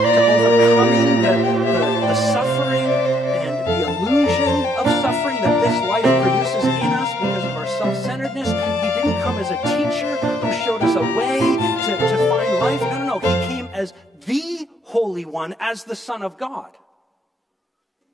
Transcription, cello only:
0.06 2.04 A#2 medium
2.03 2.43 A2 medium
2.43 3.44 C3 soft
3.66 3.74 F2 medium
3.87 3.95 F2 soft
4.26 4.34 F2 medium
4.46 4.54 F2 soft
4.86 4.94 A#2 medium
5.06 5.14 A#2 soft
5.45 5.53 A#2 medium
5.65 5.73 A#2 medium
6.05 6.12 C3 medium
6.24 6.32 C3 soft
6.63 6.71 C3 medium
6.82 6.90 D3 soft
7.23 7.31 C3 medium
7.43 7.51 C3 soft
7.84 7.92 C3 soft
8.05 8.13 C3 soft
8.44 8.52 F2 medium
8.65 8.73 F2 soft
9.05 9.13 F2 medium
9.25 9.33 F2 soft
9.64 9.72 A#2 medium
9.84 9.91 A#2 soft
10.22 10.30 A#2 medium
10.42 10.50 A#2 soft
10.81 10.89 A#2 medium
11.01 11.09 A#2 soft
11.40 11.48 A#2 medium
11.60 11.68 A2 medium
11.99 12.07 C3 medium
12.20 12.28 C3 soft
12.60 12.68 C3 medium
12.81 12.89 C3 soft
13.23 13.45 F2 medium

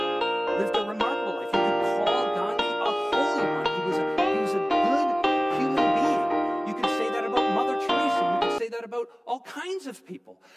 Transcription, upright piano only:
0.00 1.49 A#2 medium
0.00 1.49 F3 medium
0.00 0.47 D4 medium
0.00 0.47 F4 medium
0.00 3.40 G#4 medium
0.00 2.06 A#4 medium
0.00 0.42 C5 medium
0.47 0.95 D4 medium
0.47 0.95 F4 medium
0.47 0.95 C5 medium
1.00 1.48 D4 medium
1.00 1.48 F4 medium
1.00 1.49 C5 medium
1.53 3.35 A#2 medium
1.53 3.35 F3 medium
1.53 1.77 D4 medium
1.53 1.77 F4 medium
1.53 1.77 G4 medium
1.79 2.04 D4 medium
1.79 2.04 F4 medium
1.79 2.04 G4 medium
2.06 2.54 D4 medium
2.06 2.54 F4 medium
2.06 2.54 A#4 medium
2.59 3.07 D4 medium
2.59 3.07 F4 medium
2.59 3.08 A#4 medium
3.12 3.38 D4 medium
3.12 3.38 F4 medium
3.12 3.37 G4 medium
3.38 5.46 D#2 medium
3.38 5.46 A#2 medium
3.38 3.87 D#4 medium
3.38 3.87 G4 medium
3.38 3.87 A#4 medium
3.91 4.15 D#4 medium
3.91 4.16 G4 medium
3.91 4.16 A#4 medium
4.18 4.66 D#4 medium
4.18 4.66 G4 medium
4.18 4.66 C5 medium
4.71 5.19 D#4 medium
4.71 5.19 G4 medium
4.71 5.19 A#4 medium
5.24 5.72 D#4 medium
5.24 5.72 G4 medium
5.24 5.73 C5 medium
5.51 7.59 D#2 medium
5.51 7.59 A#2 medium
5.77 6.01 D#4 medium
5.77 6.01 G4 medium
5.77 6.01 A#4 medium
6.03 6.28 D#4 medium
6.03 6.28 G4 medium
6.03 6.28 A#4 medium
6.30 6.78 D#4 medium
6.30 6.79 G4 medium
6.30 6.79 A#4 medium
6.83 7.31 D#4 medium
6.83 7.31 G4 medium
6.83 7.32 C5 medium
7.36 7.84 D#4 medium
7.36 7.84 G4 medium
7.36 7.85 C5 medium
7.88 8.58 A#1 medium
7.88 8.58 F2 medium
7.88 8.13 D4 medium
7.88 8.13 F4 medium
7.88 8.13 A#4 medium
8.15 8.40 D4 medium
8.15 8.40 F4 medium
8.15 8.40 A#4 medium
8.41 8.58 D4 medium
8.41 8.58 F4 medium
8.41 8.58 A#4 medium

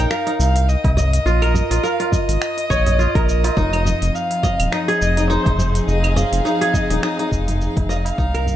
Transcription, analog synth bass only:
0.39 0.76 C2 loud
0.84 1.19 C2 medium
1.26 1.63 A#1 loud
1.71 1.80 A#1 medium
2.28 2.37 G#1 medium
2.70 3.07 A#1 medium
3.15 3.50 A#1 medium
3.57 3.94 F1 loud
4.02 4.10 F1 medium
4.59 4.68 D#1 medium
5.01 5.38 F1 medium
5.46 5.81 F1 medium
5.88 6.24 F1 loud
6.32 6.41 F1 medium
6.90 6.99 D#1 medium
7.32 7.68 F1 medium
7.77 8.12 F1 medium
8.18 8.55 C2 loud

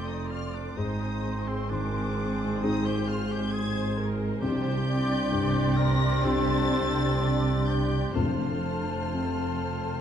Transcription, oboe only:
0.08 0.33 D#4 medium
0.31 0.56 F4 medium
0.54 0.79 D4 medium
0.77 1.49 D#4 medium
1.48 1.72 C4 medium
1.70 2.64 D4 medium
2.63 2.87 D#4 medium
2.86 3.10 G4 medium
3.08 3.33 F4 medium
3.31 3.54 G4 medium
3.53 3.98 G#4 loud
4.42 5.78 G4 loud
5.76 6.26 A#4 loud
6.25 7.66 A4 loud
7.66 8.17 G4 medium
8.15 10.00 F4 medium

